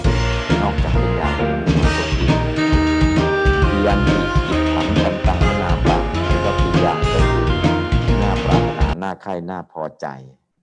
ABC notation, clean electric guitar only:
X:1
M:4/4
L:1/8
Q:"Swing" 1/4=134
K:Eb
V:1 name="Clean electric guitar"
z2 [FBdf] z3 [FBdf] z | z2 [EGBe] z3 [EGBe] z | z2 [EGce] z3 [EGce] z | z2 [FAcf] z3 [FAcf] z |
z2 [EFBf] z3 [FBdf] z |]